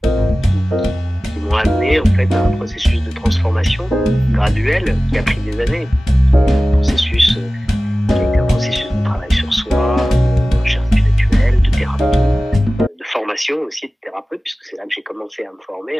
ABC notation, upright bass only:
X:1
M:4/4
L:1/8
Q:"Swing" 1/4=149
K:Bbphr
V:1 name="Upright bass" clef=bass
(3B,,, A,,, F,,, G,,2 F,,2 E,,2 | F,,2 G,,2 A,, z E,,2 | F,,2 B,,,2 =C,,2 A,,,2 | F,,,2 A,,,2 B,,, z =C,,2 |
D,,2 E,,2 B,,2 A,,2 | (3G,, D,, C,, B,, z A,, z E,, z | D,,2 C,,2 B,,,2 A,,,2 | G,,,2 D,,2 C,, z A,,,2 |]